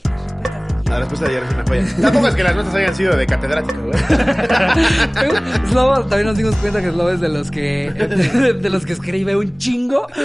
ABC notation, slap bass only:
X:1
M:4/4
L:1/8
Q:"Swing" 1/4=148
K:F#
V:1 name="Slap bass" clef=bass
F,,,2 G,,,2 A,,,2 ^B,,,2 | B,,,2 C,,2 _E,,2 =C,,2 | B,,,2 C,, B,,, A,,,2 =D,,2 | C,,2 E,, D,, C,,2 =G,,,2 |
F,,,8- | F,,,8 |]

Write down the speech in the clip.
las respuestas de La respuesta de Jerry es una joya. Tampoco es que las nuestras hayan sido de güey. Slobo, también nos dimos cuenta que Slobo es de los que de, de los que escribe un chingo